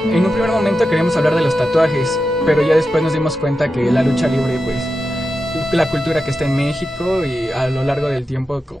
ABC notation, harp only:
X:1
M:3/4
L:1/8
Q:1/4=42
K:Edor
V:1 name="Harp"
A,, E, C E C2 | [E,,B,,G,B,EB]6 |]